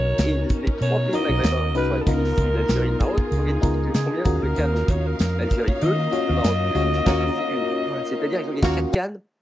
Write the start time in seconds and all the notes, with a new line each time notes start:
Already playing: B1 B3 C#4 D#4 F#4 A#4 C#5
0.18 C#2, snare, closed hi-hat, tambourine
0.49 kick, closed hi-hat
0.67 kick
0.81 B2 C#5, closed hi-hat
1.12 C#4 D#4 F#4 A#4 D#5, closed hi-hat
1.29 B1
1.44 D#2, snare, closed hi-hat, tambourine
1.75 C2 C#4 D#4 F#4 B4, closed hi-hat
2.01 A4
2.06 C#2 B3 D#4 F4 A#4, kick, closed hi-hat
2.24 snare
2.37 C#2, kick, closed hi-hat
2.68 B1, snare, closed hi-hat, tambourine
3.00 G#4, kick, closed hi-hat
3.18 kick
3.32 C#2, closed hi-hat
3.61 C#2 B3 D#4 F4 A#4, kick, closed hi-hat
3.94 C#3 G#4, snare, closed hi-hat, tambourine
4.25 D#2 A#3 C#4 F4 F#4 A#4 F5, kick, closed hi-hat
4.43 D2 A#4
4.56 D#2, closed hi-hat
4.75 snare
4.88 D#2 C#5, kick, closed hi-hat
5.06 A#4
5.19 F2 A#4, snare, closed hi-hat, tambourine
5.51 kick, closed hi-hat
5.68 C#5, kick
5.81 D#3 D#5, closed hi-hat
6.11 C#4 F4 F#4 C#5, closed hi-hat
6.30 D#2
6.44 F#2, snare, closed hi-hat, tambourine
6.75 D2 C#4 F4 F#4 C#5, closed hi-hat
6.93 snare
7.06 D#2 A#3 C#4 F4 F#4 A#4 C#5, kick, snare, crash
8.62 D#2 A#3 C#4 F4 F#4 C#5, kick, snare